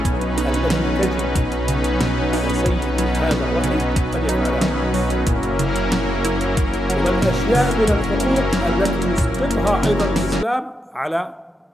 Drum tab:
HH |xxxxx-xxxxxxx-ox|xxxxx-xxxxxxx-ox|xxxxx-xxxxxxx-ox|xxxxx-xxxxxxxxox|
SD |----o-------o---|----o-------o---|----o-------o---|----o-o-----oooo|
BD |o-------o-------|o-------o-------|o-------o-------|o-------o-------|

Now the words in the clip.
التي تجب على سيد هذا الرقيق أن يفعلها معه؟ وما الأشياء من الحقوق التي يسقطها أيضا الإسلام على